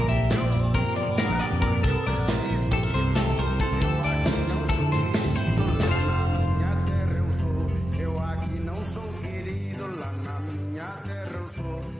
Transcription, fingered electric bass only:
0, 0, Header, 1, 2, 480
1, 0, Start_track
1, 0, Key_signature, -1, "major"
1, 0, Tempo, 438917
1, 2020, Time_signature, 9, 3, 24, 8
1, 12955, End_track
2, 0, Start_track
2, 0, Title_t, "Fingered electric bass"
2, 0, Program_c, 0, 33
2, 87, Note_on_c, 0, 34, 83
2, 335, Note_on_c, 0, 46, 77
2, 352, Note_off_c, 0, 34, 0
2, 444, Note_off_c, 0, 46, 0
2, 450, Note_on_c, 0, 34, 79
2, 905, Note_off_c, 0, 34, 0
2, 936, Note_on_c, 0, 46, 77
2, 1163, Note_off_c, 0, 46, 0
2, 1415, Note_on_c, 0, 34, 74
2, 1530, Note_off_c, 0, 34, 0
2, 1663, Note_on_c, 0, 41, 79
2, 2000, Note_off_c, 0, 41, 0
2, 2016, Note_on_c, 0, 36, 84
2, 2131, Note_off_c, 0, 36, 0
2, 2263, Note_on_c, 0, 36, 78
2, 2382, Note_off_c, 0, 36, 0
2, 2382, Note_on_c, 0, 34, 76
2, 2606, Note_off_c, 0, 34, 0
2, 2739, Note_on_c, 0, 34, 90
2, 3190, Note_off_c, 0, 34, 0
2, 3215, Note_on_c, 0, 36, 83
2, 3668, Note_off_c, 0, 36, 0
2, 3695, Note_on_c, 0, 36, 76
2, 3922, Note_off_c, 0, 36, 0
2, 4058, Note_on_c, 0, 36, 84
2, 4172, Note_off_c, 0, 36, 0
2, 4176, Note_on_c, 0, 38, 94
2, 4403, Note_off_c, 0, 38, 0
2, 4423, Note_on_c, 0, 38, 73
2, 4657, Note_on_c, 0, 50, 86
2, 4674, Note_off_c, 0, 38, 0
2, 4771, Note_off_c, 0, 50, 0
2, 4777, Note_on_c, 0, 38, 75
2, 5229, Note_off_c, 0, 38, 0
2, 5249, Note_on_c, 0, 50, 73
2, 5480, Note_off_c, 0, 50, 0
2, 5742, Note_on_c, 0, 38, 70
2, 5854, Note_off_c, 0, 38, 0
2, 5974, Note_on_c, 0, 33, 72
2, 6315, Note_off_c, 0, 33, 0
2, 6340, Note_on_c, 0, 29, 82
2, 10444, Note_off_c, 0, 29, 0
2, 12955, End_track
0, 0, End_of_file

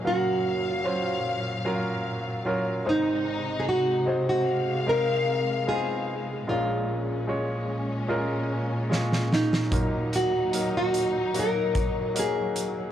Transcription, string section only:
0, 0, Header, 1, 2, 480
1, 0, Start_track
1, 0, Tempo, 804290
1, 24, Time_signature, 4, 2, 24, 8
1, 4344, Tempo, 811908
1, 7674, End_track
2, 0, Start_track
2, 0, Title_t, "String section"
2, 0, Program_c, 0, 48
2, 0, Note_on_c, 0, 54, 53
2, 15, Note_on_c, 0, 77, 73
2, 18, Note_on_c, 0, 46, 62
2, 1683, Note_off_c, 0, 54, 0
2, 1683, Note_off_c, 0, 77, 0
2, 1684, Note_off_c, 0, 46, 0
2, 1699, Note_on_c, 0, 48, 68
2, 1700, Note_on_c, 0, 56, 61
2, 1701, Note_on_c, 0, 63, 79
2, 2653, Note_off_c, 0, 63, 0
2, 2657, Note_on_c, 0, 77, 80
2, 3839, Note_off_c, 0, 48, 0
2, 3848, Note_off_c, 0, 77, 0
2, 3861, Note_on_c, 0, 46, 70
2, 3866, Note_on_c, 0, 61, 70
2, 5760, Note_off_c, 0, 56, 0
2, 5768, Note_off_c, 0, 61, 0
2, 5782, Note_on_c, 0, 63, 72
2, 5786, Note_on_c, 0, 54, 55
2, 7674, Note_off_c, 0, 46, 0
2, 7674, Note_off_c, 0, 54, 0
2, 7674, Note_off_c, 0, 63, 0
2, 7674, End_track
0, 0, End_of_file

